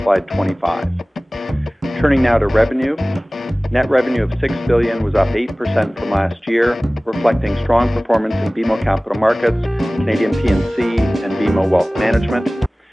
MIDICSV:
0, 0, Header, 1, 10, 480
1, 0, Start_track
1, 0, Tempo, 665188
1, 1798, Time_signature, 4, 2, 24, 8
1, 9137, End_track
2, 0, Start_track
2, 0, Title_t, "Overdriven electric guitar"
2, 0, Program_c, 0, 29
2, 222, Note_on_c, 0, 76, 56
2, 227, Note_on_c, 0, 70, 51
2, 232, Note_on_c, 0, 65, 49
2, 234, Note_on_c, 0, 59, 45
2, 321, Note_off_c, 0, 76, 0
2, 324, Note_off_c, 0, 70, 0
2, 326, Note_off_c, 0, 65, 0
2, 327, Note_off_c, 0, 59, 0
2, 476, Note_on_c, 0, 74, 70
2, 484, Note_on_c, 0, 70, 73
2, 488, Note_on_c, 0, 59, 62
2, 488, Note_on_c, 0, 65, 63
2, 586, Note_off_c, 0, 59, 0
2, 587, Note_off_c, 0, 65, 0
2, 592, Note_off_c, 0, 70, 0
2, 594, Note_off_c, 0, 74, 0
2, 954, Note_on_c, 0, 74, 70
2, 963, Note_on_c, 0, 70, 60
2, 964, Note_on_c, 0, 65, 58
2, 967, Note_on_c, 0, 59, 60
2, 1067, Note_off_c, 0, 59, 0
2, 1071, Note_off_c, 0, 65, 0
2, 1073, Note_off_c, 0, 74, 0
2, 1075, Note_off_c, 0, 70, 0
2, 1330, Note_on_c, 0, 59, 86
2, 1330, Note_on_c, 0, 65, 90
2, 1331, Note_on_c, 0, 70, 95
2, 1338, Note_on_c, 0, 74, 97
2, 1439, Note_off_c, 0, 74, 0
2, 1441, Note_off_c, 0, 59, 0
2, 1441, Note_off_c, 0, 65, 0
2, 1442, Note_off_c, 0, 70, 0
2, 1564, Note_on_c, 0, 59, 67
2, 1569, Note_on_c, 0, 65, 72
2, 1570, Note_on_c, 0, 70, 72
2, 1575, Note_on_c, 0, 74, 67
2, 1653, Note_off_c, 0, 59, 0
2, 1655, Note_off_c, 0, 65, 0
2, 1656, Note_off_c, 0, 70, 0
2, 1658, Note_off_c, 0, 74, 0
2, 1802, Note_on_c, 0, 59, 89
2, 1804, Note_on_c, 0, 65, 83
2, 1807, Note_on_c, 0, 70, 87
2, 1813, Note_on_c, 0, 74, 96
2, 1917, Note_off_c, 0, 59, 0
2, 1918, Note_off_c, 0, 65, 0
2, 1920, Note_off_c, 0, 70, 0
2, 1923, Note_off_c, 0, 74, 0
2, 2153, Note_on_c, 0, 76, 57
2, 2154, Note_on_c, 0, 70, 55
2, 2162, Note_on_c, 0, 65, 53
2, 2164, Note_on_c, 0, 59, 52
2, 2248, Note_off_c, 0, 70, 0
2, 2248, Note_off_c, 0, 76, 0
2, 2253, Note_off_c, 0, 59, 0
2, 2253, Note_off_c, 0, 65, 0
2, 2398, Note_on_c, 0, 74, 67
2, 2405, Note_on_c, 0, 70, 64
2, 2407, Note_on_c, 0, 65, 68
2, 2411, Note_on_c, 0, 59, 59
2, 2505, Note_off_c, 0, 59, 0
2, 2506, Note_off_c, 0, 70, 0
2, 2508, Note_off_c, 0, 65, 0
2, 2510, Note_off_c, 0, 74, 0
2, 2876, Note_on_c, 0, 74, 76
2, 2881, Note_on_c, 0, 70, 73
2, 2882, Note_on_c, 0, 65, 67
2, 2888, Note_on_c, 0, 59, 61
2, 2987, Note_off_c, 0, 59, 0
2, 2987, Note_off_c, 0, 65, 0
2, 2991, Note_off_c, 0, 70, 0
2, 2993, Note_off_c, 0, 74, 0
2, 3239, Note_on_c, 0, 59, 91
2, 3245, Note_on_c, 0, 65, 90
2, 3247, Note_on_c, 0, 70, 90
2, 3250, Note_on_c, 0, 74, 93
2, 3357, Note_off_c, 0, 74, 0
2, 3358, Note_off_c, 0, 59, 0
2, 3360, Note_off_c, 0, 65, 0
2, 3362, Note_off_c, 0, 70, 0
2, 3487, Note_on_c, 0, 59, 56
2, 3493, Note_on_c, 0, 65, 63
2, 3497, Note_on_c, 0, 70, 62
2, 3500, Note_on_c, 0, 74, 70
2, 3576, Note_off_c, 0, 59, 0
2, 3579, Note_off_c, 0, 65, 0
2, 3581, Note_off_c, 0, 70, 0
2, 3583, Note_off_c, 0, 74, 0
2, 3720, Note_on_c, 0, 59, 84
2, 3723, Note_on_c, 0, 65, 92
2, 3727, Note_on_c, 0, 70, 98
2, 3728, Note_on_c, 0, 74, 87
2, 3839, Note_off_c, 0, 59, 0
2, 3840, Note_off_c, 0, 65, 0
2, 3842, Note_off_c, 0, 70, 0
2, 3843, Note_off_c, 0, 74, 0
2, 4078, Note_on_c, 0, 76, 65
2, 4082, Note_on_c, 0, 70, 56
2, 4085, Note_on_c, 0, 59, 56
2, 4088, Note_on_c, 0, 65, 52
2, 4172, Note_off_c, 0, 76, 0
2, 4174, Note_off_c, 0, 70, 0
2, 4176, Note_off_c, 0, 59, 0
2, 4177, Note_off_c, 0, 65, 0
2, 4311, Note_on_c, 0, 74, 80
2, 4314, Note_on_c, 0, 70, 73
2, 4318, Note_on_c, 0, 65, 70
2, 4320, Note_on_c, 0, 59, 70
2, 4431, Note_off_c, 0, 59, 0
2, 4431, Note_off_c, 0, 65, 0
2, 4434, Note_off_c, 0, 70, 0
2, 4435, Note_off_c, 0, 74, 0
2, 4783, Note_on_c, 0, 74, 84
2, 4791, Note_on_c, 0, 70, 60
2, 4793, Note_on_c, 0, 65, 72
2, 4796, Note_on_c, 0, 59, 60
2, 4894, Note_off_c, 0, 59, 0
2, 4898, Note_off_c, 0, 70, 0
2, 4899, Note_off_c, 0, 65, 0
2, 4900, Note_off_c, 0, 74, 0
2, 5147, Note_on_c, 0, 59, 86
2, 5155, Note_on_c, 0, 65, 89
2, 5156, Note_on_c, 0, 70, 87
2, 5158, Note_on_c, 0, 74, 95
2, 5257, Note_off_c, 0, 74, 0
2, 5264, Note_off_c, 0, 70, 0
2, 5266, Note_off_c, 0, 65, 0
2, 5273, Note_off_c, 0, 59, 0
2, 5386, Note_on_c, 0, 59, 61
2, 5392, Note_on_c, 0, 65, 66
2, 5395, Note_on_c, 0, 70, 65
2, 5402, Note_on_c, 0, 74, 74
2, 5487, Note_off_c, 0, 59, 0
2, 5490, Note_off_c, 0, 65, 0
2, 5491, Note_off_c, 0, 70, 0
2, 5495, Note_off_c, 0, 74, 0
2, 5631, Note_on_c, 0, 59, 88
2, 5637, Note_on_c, 0, 65, 85
2, 5643, Note_on_c, 0, 70, 101
2, 5643, Note_on_c, 0, 74, 88
2, 5755, Note_off_c, 0, 59, 0
2, 5758, Note_off_c, 0, 65, 0
2, 5761, Note_off_c, 0, 70, 0
2, 5761, Note_off_c, 0, 74, 0
2, 5995, Note_on_c, 0, 76, 60
2, 5997, Note_on_c, 0, 70, 63
2, 5999, Note_on_c, 0, 65, 49
2, 6003, Note_on_c, 0, 59, 44
2, 6091, Note_off_c, 0, 76, 0
2, 6092, Note_off_c, 0, 70, 0
2, 6093, Note_off_c, 0, 65, 0
2, 6095, Note_off_c, 0, 59, 0
2, 6233, Note_on_c, 0, 74, 70
2, 6241, Note_on_c, 0, 65, 69
2, 6241, Note_on_c, 0, 70, 69
2, 6245, Note_on_c, 0, 59, 60
2, 6347, Note_off_c, 0, 59, 0
2, 6350, Note_off_c, 0, 65, 0
2, 6353, Note_off_c, 0, 74, 0
2, 6354, Note_off_c, 0, 70, 0
2, 6709, Note_on_c, 0, 74, 68
2, 6715, Note_on_c, 0, 70, 74
2, 6720, Note_on_c, 0, 59, 60
2, 6720, Note_on_c, 0, 65, 64
2, 6830, Note_off_c, 0, 59, 0
2, 6833, Note_off_c, 0, 74, 0
2, 6834, Note_off_c, 0, 65, 0
2, 6836, Note_off_c, 0, 70, 0
2, 7068, Note_on_c, 0, 59, 81
2, 7070, Note_on_c, 0, 65, 82
2, 7071, Note_on_c, 0, 70, 86
2, 7075, Note_on_c, 0, 74, 91
2, 7180, Note_off_c, 0, 74, 0
2, 7188, Note_off_c, 0, 70, 0
2, 7190, Note_off_c, 0, 65, 0
2, 7221, Note_off_c, 0, 59, 0
2, 7303, Note_on_c, 0, 59, 58
2, 7310, Note_on_c, 0, 65, 68
2, 7313, Note_on_c, 0, 70, 60
2, 7313, Note_on_c, 0, 74, 64
2, 7404, Note_off_c, 0, 59, 0
2, 7407, Note_off_c, 0, 65, 0
2, 7409, Note_off_c, 0, 70, 0
2, 7409, Note_off_c, 0, 74, 0
2, 7551, Note_on_c, 0, 59, 85
2, 7553, Note_on_c, 0, 65, 92
2, 7558, Note_on_c, 0, 70, 110
2, 7562, Note_on_c, 0, 74, 101
2, 7673, Note_off_c, 0, 59, 0
2, 7674, Note_off_c, 0, 65, 0
2, 7676, Note_off_c, 0, 70, 0
2, 7678, Note_off_c, 0, 74, 0
2, 7924, Note_on_c, 0, 76, 68
2, 7929, Note_on_c, 0, 70, 71
2, 7933, Note_on_c, 0, 65, 62
2, 7937, Note_on_c, 0, 59, 64
2, 8013, Note_off_c, 0, 76, 0
2, 8015, Note_off_c, 0, 70, 0
2, 8018, Note_off_c, 0, 65, 0
2, 8019, Note_off_c, 0, 59, 0
2, 8159, Note_on_c, 0, 74, 90
2, 8165, Note_on_c, 0, 70, 70
2, 8168, Note_on_c, 0, 65, 77
2, 8171, Note_on_c, 0, 59, 76
2, 8266, Note_off_c, 0, 59, 0
2, 8266, Note_off_c, 0, 65, 0
2, 8269, Note_off_c, 0, 70, 0
2, 8270, Note_off_c, 0, 74, 0
2, 8629, Note_on_c, 0, 74, 72
2, 8633, Note_on_c, 0, 70, 74
2, 8635, Note_on_c, 0, 65, 68
2, 8640, Note_on_c, 0, 59, 65
2, 8742, Note_off_c, 0, 65, 0
2, 8744, Note_off_c, 0, 59, 0
2, 8744, Note_off_c, 0, 70, 0
2, 8746, Note_off_c, 0, 74, 0
2, 9137, End_track
3, 0, Start_track
3, 0, Title_t, "Alto saxophone"
3, 0, Program_c, 1, 65
3, 6841, Note_on_c, 1, 65, 80
3, 6953, Note_off_c, 1, 65, 0
3, 6963, Note_on_c, 1, 67, 94
3, 7437, Note_on_c, 1, 70, 91
3, 7448, Note_off_c, 1, 67, 0
3, 7551, Note_off_c, 1, 70, 0
3, 7556, Note_on_c, 1, 70, 105
3, 7866, Note_off_c, 1, 70, 0
3, 7866, Note_on_c, 1, 70, 58
3, 7918, Note_on_c, 1, 67, 102
3, 7929, Note_off_c, 1, 70, 0
3, 8270, Note_off_c, 1, 67, 0
3, 8275, Note_on_c, 1, 67, 101
3, 8760, Note_on_c, 1, 65, 89
3, 8771, Note_off_c, 1, 67, 0
3, 8872, Note_on_c, 1, 67, 106
3, 8883, Note_off_c, 1, 65, 0
3, 9137, Note_off_c, 1, 67, 0
3, 9137, End_track
4, 0, Start_track
4, 0, Title_t, "Clean electric guitar"
4, 0, Program_c, 2, 27
4, 7557, Note_on_c, 2, 55, 97
4, 7643, Note_off_c, 2, 55, 0
4, 7921, Note_on_c, 2, 59, 80
4, 8005, Note_off_c, 2, 59, 0
4, 8280, Note_on_c, 2, 58, 86
4, 8363, Note_off_c, 2, 58, 0
4, 8745, Note_on_c, 2, 55, 87
4, 8833, Note_off_c, 2, 55, 0
4, 8868, Note_on_c, 2, 58, 73
4, 8954, Note_off_c, 2, 58, 0
4, 9137, End_track
5, 0, Start_track
5, 0, Title_t, "Clav"
5, 0, Program_c, 3, 7
5, 7559, Note_on_c, 3, 43, 59
5, 7641, Note_off_c, 3, 43, 0
5, 7793, Note_on_c, 3, 53, 78
5, 7797, Note_on_c, 3, 58, 89
5, 7877, Note_off_c, 3, 53, 0
5, 7879, Note_off_c, 3, 58, 0
5, 8030, Note_on_c, 3, 53, 38
5, 8030, Note_on_c, 3, 58, 40
5, 8082, Note_off_c, 3, 53, 0
5, 8083, Note_off_c, 3, 58, 0
5, 8150, Note_on_c, 3, 43, 57
5, 8235, Note_off_c, 3, 43, 0
5, 8268, Note_on_c, 3, 47, 83
5, 8268, Note_on_c, 3, 53, 71
5, 8273, Note_on_c, 3, 58, 87
5, 8353, Note_off_c, 3, 47, 0
5, 8354, Note_off_c, 3, 53, 0
5, 8356, Note_off_c, 3, 58, 0
5, 8625, Note_on_c, 3, 47, 62
5, 8626, Note_on_c, 3, 53, 70
5, 8629, Note_on_c, 3, 58, 69
5, 8711, Note_off_c, 3, 47, 0
5, 8711, Note_off_c, 3, 53, 0
5, 8713, Note_off_c, 3, 58, 0
5, 8868, Note_on_c, 3, 43, 58
5, 8952, Note_off_c, 3, 43, 0
5, 9105, Note_on_c, 3, 47, 76
5, 9107, Note_on_c, 3, 53, 70
5, 9111, Note_on_c, 3, 58, 84
5, 9137, Note_off_c, 3, 47, 0
5, 9137, Note_off_c, 3, 53, 0
5, 9137, Note_off_c, 3, 58, 0
5, 9137, End_track
6, 0, Start_track
6, 0, Title_t, "Fingered electric bass"
6, 0, Program_c, 4, 33
6, 242, Note_on_c, 4, 43, 84
6, 341, Note_off_c, 4, 43, 0
6, 606, Note_on_c, 4, 41, 76
6, 704, Note_off_c, 4, 41, 0
6, 1095, Note_on_c, 4, 38, 74
6, 1189, Note_off_c, 4, 38, 0
6, 1446, Note_on_c, 4, 35, 67
6, 1544, Note_off_c, 4, 35, 0
6, 1567, Note_on_c, 4, 29, 80
6, 1665, Note_off_c, 4, 29, 0
6, 1683, Note_on_c, 4, 30, 80
6, 1783, Note_off_c, 4, 30, 0
6, 1801, Note_on_c, 4, 31, 93
6, 1902, Note_off_c, 4, 31, 0
6, 2170, Note_on_c, 4, 43, 76
6, 2267, Note_off_c, 4, 43, 0
6, 2531, Note_on_c, 4, 31, 72
6, 2730, Note_off_c, 4, 31, 0
6, 3012, Note_on_c, 4, 34, 69
6, 3211, Note_off_c, 4, 34, 0
6, 3367, Note_on_c, 4, 35, 73
6, 3467, Note_off_c, 4, 35, 0
6, 3607, Note_on_c, 4, 30, 84
6, 3707, Note_off_c, 4, 30, 0
6, 3726, Note_on_c, 4, 31, 90
6, 3826, Note_off_c, 4, 31, 0
6, 4086, Note_on_c, 4, 43, 76
6, 4187, Note_off_c, 4, 43, 0
6, 4436, Note_on_c, 4, 41, 76
6, 4541, Note_off_c, 4, 41, 0
6, 4920, Note_on_c, 4, 38, 81
6, 5024, Note_off_c, 4, 38, 0
6, 5288, Note_on_c, 4, 35, 78
6, 5388, Note_off_c, 4, 35, 0
6, 5407, Note_on_c, 4, 29, 87
6, 5527, Note_off_c, 4, 29, 0
6, 5527, Note_on_c, 4, 30, 82
6, 5628, Note_off_c, 4, 30, 0
6, 5646, Note_on_c, 4, 31, 93
6, 5747, Note_off_c, 4, 31, 0
6, 6011, Note_on_c, 4, 43, 75
6, 6110, Note_off_c, 4, 43, 0
6, 6362, Note_on_c, 4, 31, 81
6, 6464, Note_off_c, 4, 31, 0
6, 6847, Note_on_c, 4, 34, 74
6, 7048, Note_off_c, 4, 34, 0
6, 7207, Note_on_c, 4, 43, 85
6, 7306, Note_off_c, 4, 43, 0
6, 7446, Note_on_c, 4, 30, 62
6, 7545, Note_off_c, 4, 30, 0
6, 7566, Note_on_c, 4, 31, 104
6, 7665, Note_off_c, 4, 31, 0
6, 7923, Note_on_c, 4, 43, 85
6, 8023, Note_off_c, 4, 43, 0
6, 8281, Note_on_c, 4, 41, 91
6, 8482, Note_off_c, 4, 41, 0
6, 8758, Note_on_c, 4, 38, 84
6, 8858, Note_off_c, 4, 38, 0
6, 9108, Note_on_c, 4, 35, 78
6, 9137, Note_off_c, 4, 35, 0
6, 9137, End_track
7, 0, Start_track
7, 0, Title_t, "Muted clean electric guitar strokes"
7, 7797, Note_on_c, 9, 29, 51
7, 7869, Note_off_c, 9, 29, 0
7, 8517, Note_on_c, 9, 29, 49
7, 8589, Note_off_c, 9, 29, 0
7, 9137, End_track
8, 0, Start_track
8, 0, Title_t, "Muted fingered electric bass strokes"
8, 128, Note_on_c, 9, 29, 44
8, 200, Note_off_c, 9, 29, 0
8, 484, Note_on_c, 9, 29, 40
8, 556, Note_off_c, 9, 29, 0
8, 969, Note_on_c, 9, 29, 38
8, 1041, Note_off_c, 9, 29, 0
8, 2050, Note_on_c, 9, 29, 40
8, 2122, Note_off_c, 9, 29, 0
8, 3257, Note_on_c, 9, 29, 43
8, 3329, Note_off_c, 9, 29, 0
8, 3969, Note_on_c, 9, 29, 45
8, 4041, Note_off_c, 9, 29, 0
8, 4323, Note_on_c, 9, 29, 38
8, 4395, Note_off_c, 9, 29, 0
8, 4809, Note_on_c, 9, 29, 44
8, 4881, Note_off_c, 9, 29, 0
8, 5890, Note_on_c, 9, 29, 45
8, 5962, Note_off_c, 9, 29, 0
8, 6255, Note_on_c, 9, 29, 43
8, 6327, Note_off_c, 9, 29, 0
8, 7804, Note_on_c, 9, 29, 46
8, 7876, Note_off_c, 9, 29, 0
8, 8642, Note_on_c, 9, 29, 49
8, 8714, Note_off_c, 9, 29, 0
8, 9137, End_track
9, 0, Start_track
9, 0, Title_t, "Muted overdriven electric guitar strokes"
9, 110, Note_on_c, 9, 29, 32
9, 182, Note_off_c, 9, 29, 0
9, 353, Note_on_c, 9, 29, 34
9, 425, Note_off_c, 9, 29, 0
9, 595, Note_on_c, 9, 29, 35
9, 667, Note_off_c, 9, 29, 0
9, 719, Note_on_c, 9, 29, 37
9, 792, Note_off_c, 9, 29, 0
9, 838, Note_on_c, 9, 29, 44
9, 910, Note_off_c, 9, 29, 0
9, 1076, Note_on_c, 9, 29, 43
9, 1148, Note_off_c, 9, 29, 0
9, 1201, Note_on_c, 9, 29, 46
9, 1273, Note_off_c, 9, 29, 0
9, 1448, Note_on_c, 9, 29, 38
9, 1520, Note_off_c, 9, 29, 0
9, 1678, Note_on_c, 9, 29, 45
9, 1750, Note_off_c, 9, 29, 0
9, 2041, Note_on_c, 9, 29, 28
9, 2113, Note_off_c, 9, 29, 0
9, 2279, Note_on_c, 9, 29, 33
9, 2351, Note_off_c, 9, 29, 0
9, 2514, Note_on_c, 9, 29, 43
9, 2586, Note_off_c, 9, 29, 0
9, 2629, Note_on_c, 9, 29, 37
9, 2701, Note_off_c, 9, 29, 0
9, 2766, Note_on_c, 9, 29, 38
9, 2839, Note_off_c, 9, 29, 0
9, 2996, Note_on_c, 9, 29, 41
9, 3068, Note_off_c, 9, 29, 0
9, 3117, Note_on_c, 9, 29, 42
9, 3190, Note_off_c, 9, 29, 0
9, 3366, Note_on_c, 9, 29, 48
9, 3438, Note_off_c, 9, 29, 0
9, 3608, Note_on_c, 9, 29, 48
9, 3681, Note_off_c, 9, 29, 0
9, 3957, Note_on_c, 9, 29, 38
9, 4029, Note_off_c, 9, 29, 0
9, 4194, Note_on_c, 9, 29, 42
9, 4267, Note_off_c, 9, 29, 0
9, 4439, Note_on_c, 9, 29, 42
9, 4511, Note_off_c, 9, 29, 0
9, 4554, Note_on_c, 9, 29, 44
9, 4626, Note_off_c, 9, 29, 0
9, 4671, Note_on_c, 9, 29, 36
9, 4743, Note_off_c, 9, 29, 0
9, 4902, Note_on_c, 9, 29, 36
9, 4974, Note_off_c, 9, 29, 0
9, 5028, Note_on_c, 9, 29, 40
9, 5100, Note_off_c, 9, 29, 0
9, 5266, Note_on_c, 9, 29, 38
9, 5338, Note_off_c, 9, 29, 0
9, 5513, Note_on_c, 9, 29, 41
9, 5585, Note_off_c, 9, 29, 0
9, 5875, Note_on_c, 9, 29, 43
9, 5947, Note_off_c, 9, 29, 0
9, 6104, Note_on_c, 9, 29, 39
9, 6176, Note_off_c, 9, 29, 0
9, 6356, Note_on_c, 9, 29, 35
9, 6428, Note_off_c, 9, 29, 0
9, 6473, Note_on_c, 9, 29, 39
9, 6546, Note_off_c, 9, 29, 0
9, 6595, Note_on_c, 9, 29, 36
9, 6668, Note_off_c, 9, 29, 0
9, 6839, Note_on_c, 9, 29, 34
9, 6911, Note_off_c, 9, 29, 0
9, 6954, Note_on_c, 9, 29, 38
9, 7027, Note_off_c, 9, 29, 0
9, 7188, Note_on_c, 9, 29, 36
9, 7261, Note_off_c, 9, 29, 0
9, 7430, Note_on_c, 9, 29, 34
9, 7502, Note_off_c, 9, 29, 0
9, 7798, Note_on_c, 9, 29, 43
9, 7870, Note_off_c, 9, 29, 0
9, 8047, Note_on_c, 9, 29, 40
9, 8119, Note_off_c, 9, 29, 0
9, 8275, Note_on_c, 9, 29, 45
9, 8347, Note_off_c, 9, 29, 0
9, 8389, Note_on_c, 9, 29, 39
9, 8462, Note_off_c, 9, 29, 0
9, 8512, Note_on_c, 9, 29, 41
9, 8585, Note_off_c, 9, 29, 0
9, 8751, Note_on_c, 9, 29, 47
9, 8823, Note_off_c, 9, 29, 0
9, 8864, Note_on_c, 9, 29, 56
9, 8936, Note_off_c, 9, 29, 0
9, 8990, Note_on_c, 9, 29, 45
9, 9062, Note_off_c, 9, 29, 0
9, 9105, Note_on_c, 9, 29, 51
9, 9137, Note_off_c, 9, 29, 0
9, 9137, End_track
10, 0, Start_track
10, 0, Title_t, "Drums"
10, 113, Note_on_c, 9, 62, 62
10, 185, Note_off_c, 9, 62, 0
10, 350, Note_on_c, 9, 63, 73
10, 422, Note_off_c, 9, 63, 0
10, 595, Note_on_c, 9, 62, 47
10, 667, Note_off_c, 9, 62, 0
10, 843, Note_on_c, 9, 62, 31
10, 916, Note_off_c, 9, 62, 0
10, 1075, Note_on_c, 9, 62, 49
10, 1075, Note_on_c, 9, 64, 83
10, 1147, Note_off_c, 9, 62, 0
10, 1147, Note_off_c, 9, 64, 0
10, 1316, Note_on_c, 9, 63, 86
10, 1388, Note_off_c, 9, 63, 0
10, 1437, Note_on_c, 9, 63, 78
10, 1509, Note_off_c, 9, 63, 0
10, 2036, Note_on_c, 9, 62, 59
10, 2108, Note_off_c, 9, 62, 0
10, 2276, Note_on_c, 9, 63, 73
10, 2348, Note_off_c, 9, 63, 0
10, 2520, Note_on_c, 9, 62, 48
10, 2592, Note_off_c, 9, 62, 0
10, 2765, Note_on_c, 9, 64, 76
10, 2837, Note_off_c, 9, 64, 0
10, 2999, Note_on_c, 9, 62, 54
10, 3071, Note_off_c, 9, 62, 0
10, 3246, Note_on_c, 9, 63, 72
10, 3318, Note_off_c, 9, 63, 0
10, 3370, Note_on_c, 9, 63, 73
10, 3442, Note_off_c, 9, 63, 0
10, 3963, Note_on_c, 9, 62, 57
10, 4035, Note_off_c, 9, 62, 0
10, 4203, Note_on_c, 9, 63, 84
10, 4275, Note_off_c, 9, 63, 0
10, 4452, Note_on_c, 9, 62, 52
10, 4524, Note_off_c, 9, 62, 0
10, 4933, Note_on_c, 9, 62, 56
10, 4933, Note_on_c, 9, 64, 79
10, 5005, Note_off_c, 9, 62, 0
10, 5005, Note_off_c, 9, 64, 0
10, 5163, Note_on_c, 9, 63, 80
10, 5235, Note_off_c, 9, 63, 0
10, 5284, Note_on_c, 9, 63, 81
10, 5356, Note_off_c, 9, 63, 0
10, 5875, Note_on_c, 9, 62, 52
10, 5947, Note_off_c, 9, 62, 0
10, 6106, Note_on_c, 9, 63, 78
10, 6178, Note_off_c, 9, 63, 0
10, 6361, Note_on_c, 9, 62, 52
10, 6433, Note_off_c, 9, 62, 0
10, 6601, Note_on_c, 9, 64, 73
10, 6673, Note_off_c, 9, 64, 0
10, 6833, Note_on_c, 9, 62, 56
10, 6905, Note_off_c, 9, 62, 0
10, 7073, Note_on_c, 9, 63, 88
10, 7083, Note_on_c, 9, 38, 54
10, 7145, Note_off_c, 9, 63, 0
10, 7155, Note_off_c, 9, 38, 0
10, 7199, Note_on_c, 9, 63, 78
10, 7271, Note_off_c, 9, 63, 0
10, 7321, Note_on_c, 9, 38, 82
10, 7394, Note_off_c, 9, 38, 0
10, 7448, Note_on_c, 9, 38, 85
10, 7520, Note_off_c, 9, 38, 0
10, 7564, Note_on_c, 9, 36, 127
10, 7568, Note_on_c, 9, 49, 118
10, 7636, Note_off_c, 9, 36, 0
10, 7640, Note_off_c, 9, 49, 0
10, 7691, Note_on_c, 9, 42, 35
10, 7763, Note_off_c, 9, 42, 0
10, 7803, Note_on_c, 9, 42, 70
10, 7875, Note_off_c, 9, 42, 0
10, 7921, Note_on_c, 9, 36, 98
10, 7923, Note_on_c, 9, 42, 55
10, 7994, Note_off_c, 9, 36, 0
10, 7995, Note_off_c, 9, 42, 0
10, 8041, Note_on_c, 9, 38, 118
10, 8114, Note_off_c, 9, 38, 0
10, 8279, Note_on_c, 9, 42, 62
10, 8352, Note_off_c, 9, 42, 0
10, 8400, Note_on_c, 9, 42, 53
10, 8472, Note_off_c, 9, 42, 0
10, 8516, Note_on_c, 9, 42, 91
10, 8588, Note_off_c, 9, 42, 0
10, 8640, Note_on_c, 9, 42, 38
10, 8641, Note_on_c, 9, 38, 41
10, 8712, Note_off_c, 9, 42, 0
10, 8713, Note_off_c, 9, 38, 0
10, 8756, Note_on_c, 9, 36, 78
10, 8756, Note_on_c, 9, 42, 79
10, 8828, Note_off_c, 9, 36, 0
10, 8828, Note_off_c, 9, 42, 0
10, 8878, Note_on_c, 9, 42, 56
10, 8950, Note_off_c, 9, 42, 0
10, 8993, Note_on_c, 9, 38, 115
10, 9065, Note_off_c, 9, 38, 0
10, 9108, Note_on_c, 9, 36, 93
10, 9110, Note_on_c, 9, 42, 36
10, 9137, Note_off_c, 9, 36, 0
10, 9137, Note_off_c, 9, 42, 0
10, 9137, End_track
0, 0, End_of_file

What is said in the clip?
slide 25. Turning now to revenue. Net revenue of 6 billion was up 8% from last year, reflecting strong performance in BMO Capital Markets, Canadian P&C, and BMO Wealth Management.